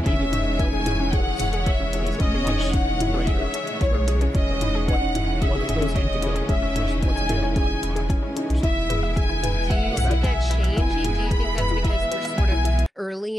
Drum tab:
HH |x-x-x-x-x-xxx-xx|x-x-x-x-x-xxx-xx|x-x-x-x-x-xxx-xx|x-x-x-x-x-xxx-xx|
T2 |--o---o---o-----|--o---o---------|--o---o---o-----|--o---o---------|
BD |o---o---o---o---|o---o---o---o---|o---o---o---o---|o---o---o---o---|

HH |x-x-x-x-x-xxx-xx|x-x-x-x-x-xxx-xx|
T2 |--o---o---o-----|--o---o---------|
BD |o---o---o---o---|o---o---o---o---|